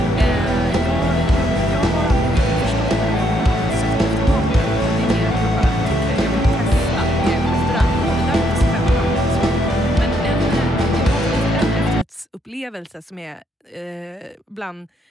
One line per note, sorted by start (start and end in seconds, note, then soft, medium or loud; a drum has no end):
0.00 0.15 A1 medium
0.00 0.17 E2 medium
0.00 0.18 B2 medium
0.00 0.17 E3 medium
0.00 0.20 E3 medium
0.00 0.19 G3 medium
0.00 0.19 B3 medium
0.00 0.21 E4 medium
0.00 0.48 G4 medium
0.00 2.33 B4 medium
0.00 6.67 E5 medium
0.00 6.66 G5 medium
0.06 tambourine soft
0.17 0.42 E1 medium
0.17 1.26 E2 loud
0.17 1.27 B2 medium
0.17 0.73 E3 medium
0.17 1.29 E3 loud
0.17 0.73 G3 medium
0.17 0.74 B3 loud
0.17 0.46 B4 medium
0.17 kick loud
0.17 open hi-hat medium
0.17 tambourine soft
0.21 0.75 E4 loud
0.33 tambourine soft
0.45 0.69 E1 medium
0.45 1.32 G4 medium
0.45 0.71 C#5 medium
0.45 open hi-hat medium
0.45 tambourine medium
0.60 tambourine soft
0.72 0.96 E1 medium
0.72 1.25 E3 medium
0.72 1.26 G3 medium
0.72 1.27 B3 medium
0.72 1.26 E5 medium
0.72 snare loud
0.72 open hi-hat medium
0.72 tambourine loud
0.76 1.28 E4 medium
0.86 tambourine soft
1.01 1.23 E1 medium
1.01 1.28 B4 medium
1.01 open hi-hat medium
1.01 tambourine soft
1.15 tambourine soft
1.25 1.51 E1 loud
1.25 2.35 E2 medium
1.25 2.35 B2 medium
1.25 1.82 E3 medium
1.25 1.56 G3 medium
1.25 1.55 B3 loud
1.25 1.54 E4 loud
1.25 1.56 A4 medium
1.25 2.05 E5 medium
1.25 kick loud
1.25 tambourine soft
1.29 2.36 E3 medium
1.29 open hi-hat medium
1.42 tambourine soft
1.54 1.78 G1 medium
1.54 1.81 E3 medium
1.54 1.83 G3 medium
1.54 1.83 B3 medium
1.54 1.85 E4 medium
1.54 1.84 G4 medium
1.54 open hi-hat medium
1.54 tambourine medium
1.70 tambourine medium
1.82 2.05 E1 loud
1.82 2.37 E3 medium
1.82 2.37 G3 medium
1.82 2.36 B3 medium
1.82 2.39 E4 medium
1.82 2.10 A4 loud
1.82 snare loud
1.82 open hi-hat medium
1.82 tambourine loud
1.97 tambourine soft
2.09 2.32 E1 medium
2.09 2.63 G4 medium
2.09 kick medium
2.09 open hi-hat medium
2.09 tambourine medium
2.35 2.60 A1 medium
2.35 3.44 A2 medium
2.35 3.46 E3 loud
2.35 2.89 E3 loud
2.35 2.90 G3 medium
2.35 3.46 A3 loud
2.35 2.91 C#4 medium
2.35 6.68 A4 medium
2.35 2.64 B4 medium
2.35 6.67 C#6 medium
2.35 kick loud
2.35 crash loud
2.35 tambourine soft
2.40 2.92 E4 medium
2.50 tambourine soft
2.63 2.86 A1 medium
2.63 3.45 A4 medium
2.63 2.88 C#5 medium
2.63 open hi-hat medium
2.63 tambourine medium
2.77 tambourine soft
2.89 3.36 A1 medium
2.89 3.45 E3 medium
2.89 3.46 G3 medium
2.89 3.45 C#4 medium
2.89 3.18 E5 medium
2.89 snare loud
2.89 open hi-hat medium
2.89 tambourine medium
2.93 3.47 E4 medium
3.03 tambourine soft
3.14 3.39 F#5 medium
3.18 3.75 C#5 medium
3.18 open hi-hat medium
3.32 tambourine soft
3.41 3.99 A2 medium
3.41 4.51 A2 medium
3.41 3.71 F#5 medium
3.41 tambourine soft
3.45 3.68 A1 loud
3.45 3.98 E3 medium
3.45 4.54 E3 medium
3.45 3.74 G3 medium
3.45 4.53 A3 medium
3.45 3.72 C#4 medium
3.45 3.71 E4 medium
3.45 3.72 A4 medium
3.45 kick loud
3.45 open hi-hat medium
3.58 tambourine soft
3.69 3.95 A1 medium
3.69 3.99 E3 medium
3.69 4.00 C#4 medium
3.69 4.02 E4 medium
3.69 3.97 G4 medium
3.69 3.95 E5 medium
3.69 open hi-hat medium
3.69 tambourine medium
3.74 3.97 A2 medium
3.74 3.99 G3 medium
3.86 tambourine medium
3.96 4.22 A1 loud
3.96 4.52 A2 medium
3.96 4.55 E3 medium
3.96 4.25 A4 loud
3.96 4.35 C#5 loud
3.96 open hi-hat medium
3.96 tambourine medium
4.00 4.55 G3 medium
4.00 4.55 C#4 medium
4.00 4.56 E4 medium
4.00 snare loud
4.25 4.49 D2 loud
4.25 4.79 G4 medium
4.25 kick medium
4.25 open hi-hat medium
4.25 tambourine medium
4.42 tambourine soft
4.51 4.77 A1 medium
4.51 5.60 A2 medium
4.51 5.35 A2 loud
4.51 5.62 E3 medium
4.51 4.80 B4 medium
4.51 kick loud
4.55 5.08 E3 medium
4.55 5.09 G3 medium
4.55 5.61 A3 medium
4.55 5.09 C#4 medium
4.55 5.10 E4 loud
4.55 open hi-hat medium
4.55 tambourine soft
4.68 tambourine soft
4.78 5.04 A1 loud
4.78 5.35 A4 medium
4.78 5.04 C#5 medium
4.78 tambourine medium
4.82 open hi-hat medium
4.96 tambourine soft
5.04 5.34 E5 medium
5.08 5.31 A1 medium
5.08 5.62 E3 medium
5.08 5.62 G3 medium
5.08 5.62 C#4 medium
5.08 5.64 E4 medium
5.08 snare loud
5.08 open hi-hat medium
5.08 tambourine medium
5.23 tambourine soft
5.30 5.57 A1 medium
5.30 5.58 F#5 medium
5.35 5.62 C#5 medium
5.35 open hi-hat medium
5.50 tambourine soft
5.59 5.85 A1 loud
5.59 6.69 A2 medium
5.59 6.16 A2 loud
5.59 6.73 E3 medium
5.59 6.14 E3 loud
5.59 5.90 G3 loud
5.59 5.88 C#4 loud
5.59 5.88 A4 medium
5.59 5.89 F#5 medium
5.59 tambourine soft
5.63 6.70 A3 medium
5.63 5.87 E4 loud
5.63 kick loud
5.63 open hi-hat loud
5.75 tambourine soft
5.85 6.17 E4 medium
5.85 6.15 G4 medium
5.85 6.10 E5 loud
5.89 6.12 C#2 loud
5.89 6.13 A2 medium
5.89 6.15 E3 medium
5.89 6.15 G3 medium
5.89 6.15 C#4 medium
5.89 open hi-hat medium
5.89 tambourine medium
6.02 tambourine medium
6.11 6.68 A2 medium
6.11 6.68 E3 medium
6.11 6.51 C#5 loud
6.15 6.39 A1 medium
6.15 6.70 G3 medium
6.15 6.69 C#4 medium
6.15 6.72 E4 medium
6.15 6.42 A4 loud
6.15 snare loud
6.15 open hi-hat medium
6.15 tambourine medium
6.43 6.67 A1 medium
6.43 6.98 G4 medium
6.43 kick loud
6.43 open hi-hat medium
6.57 tambourine soft
6.67 7.78 E2 loud
6.67 7.24 E3 loud
6.67 7.25 G3 medium
6.67 6.93 D5 loud
6.71 6.94 E1 medium
6.71 7.79 B2 loud
6.71 7.80 E3 loud
6.71 7.26 B3 loud
6.71 7.27 E4 loud
6.71 11.01 B4 medium
6.71 11.02 E5 medium
6.71 11.01 G5 medium
6.71 11.01 D6 medium
6.71 kick loud
6.71 crash loud
6.71 tambourine soft
6.85 tambourine soft
6.94 7.21 E5 loud
6.98 7.21 E1 medium
6.98 7.82 G4 medium
6.98 open hi-hat medium
6.98 tambourine medium
7.11 tambourine soft
7.20 7.46 G5 medium
7.24 7.70 E1 loud
7.24 7.76 E3 medium
7.24 7.78 G3 medium
7.24 7.78 B3 medium
7.24 7.79 E4 loud
7.24 snare loud
7.24 open hi-hat medium
7.24 tambourine medium
7.46 7.75 A5 loud
7.53 7.78 B4 medium
7.53 open hi-hat medium
7.67 tambourine soft
7.76 8.02 E1 loud
7.76 8.85 E2 medium
7.76 8.86 B2 medium
7.76 8.31 E3 medium
7.76 8.07 G3 medium
7.76 8.05 B3 medium
7.76 8.05 E4 loud
7.76 8.06 A4 medium
7.76 8.03 A5 loud
7.80 8.88 E3 medium
7.80 kick loud
7.80 open hi-hat medium
7.80 tambourine soft
7.95 tambourine soft
8.03 8.29 E1 loud
8.03 8.33 B3 medium
8.03 8.34 E4 medium
8.03 8.33 G5 loud
8.03 tambourine medium
8.07 8.32 E3 medium
8.07 8.32 G3 medium
8.07 8.36 G4 medium
8.07 open hi-hat medium
8.22 tambourine medium
8.31 8.56 E1 medium
8.31 8.85 E3 medium
8.31 8.86 G3 medium
8.31 8.87 B3 medium
8.31 8.88 E4 medium
8.31 8.61 A4 loud
8.31 8.71 E5 loud
8.31 snare loud
8.31 open hi-hat medium
8.36 tambourine medium
8.60 8.84 A1 medium
8.60 9.15 G4 medium
8.60 kick medium
8.60 open hi-hat medium
8.60 tambourine medium
8.77 tambourine soft
8.86 9.10 E1 medium
8.86 9.94 E2 loud
8.86 9.95 B2 medium
8.86 9.39 E3 loud
8.86 9.95 E3 loud
8.86 9.41 G3 loud
8.86 9.42 B3 loud
8.86 9.42 E4 loud
8.86 9.15 B4 loud
8.86 kick loud
8.86 open hi-hat medium
8.86 tambourine soft
9.04 tambourine soft
9.14 9.38 E1 medium
9.14 9.69 G4 medium
9.14 9.41 C#5 medium
9.14 open hi-hat medium
9.14 tambourine medium
9.32 tambourine soft
9.40 9.64 E1 medium
9.40 9.94 E3 medium
9.40 9.94 G3 medium
9.40 9.96 B3 medium
9.40 9.97 E4 medium
9.40 9.69 E5 medium
9.40 snare loud
9.40 open hi-hat medium
9.40 tambourine loud
9.69 9.92 E1 medium
9.69 9.95 B4 medium
9.69 10.47 D5 medium
9.69 open hi-hat medium
9.69 tambourine soft
9.85 tambourine soft
9.95 10.19 E1 medium
9.95 11.03 E2 medium
9.95 11.03 B2 medium
9.95 10.49 E3 medium
9.95 11.04 E3 medium
9.95 10.25 G3 loud
9.95 10.23 B3 loud
9.95 10.21 E4 loud
9.95 10.23 A4 medium
9.95 kick loud
9.95 snare medium
10.11 snare medium
10.11 tambourine soft
10.23 10.47 G1 medium
10.23 10.48 E3 medium
10.23 10.49 G3 medium
10.23 10.51 B3 medium
10.23 10.52 E4 medium
10.23 10.50 G4 medium
10.23 tambourine medium
10.38 snare medium
10.38 tambourine medium
10.50 10.74 E1 loud
10.50 11.04 E3 medium
10.50 11.04 G3 medium
10.50 11.04 B3 medium
10.50 11.05 E4 medium
10.50 10.77 A4 medium
10.50 snare medium
10.50 tambourine loud
10.65 tambourine soft
10.77 11.01 E1 medium
10.77 11.05 G4 medium
10.77 snare loud
10.77 tambourine medium
10.93 snare medium
10.93 tambourine soft
11.04 11.29 A1 medium
11.04 12.02 A2 loud
11.04 12.02 A2 medium
11.04 12.02 E3 loud
11.04 11.60 E3 loud
11.04 11.61 G3 loud
11.04 12.02 A3 medium
11.04 11.62 C#4 medium
11.04 11.63 E4 loud
11.04 12.02 A4 medium
11.04 11.33 B4 loud
11.04 12.02 E5 medium
11.04 12.02 G5 medium
11.04 12.02 C#6 medium
11.04 kick loud
11.04 crash loud
11.04 crash medium
11.18 tambourine soft
11.32 11.55 A1 medium
11.32 12.02 A4 medium
11.32 11.58 C#5 medium
11.32 tambourine medium
11.32 crash medium
11.47 tambourine soft
11.59 12.02 A1 medium
11.59 12.02 E3 medium
11.59 12.02 G3 medium
11.59 11.87 E5 medium
11.59 snare loud
11.59 tambourine loud
11.59 crash medium
11.63 12.02 C#4 medium
11.63 12.02 E4 loud
11.73 tambourine soft
11.86 12.02 C#5 medium
11.86 12.02 F#5 loud
11.86 crash medium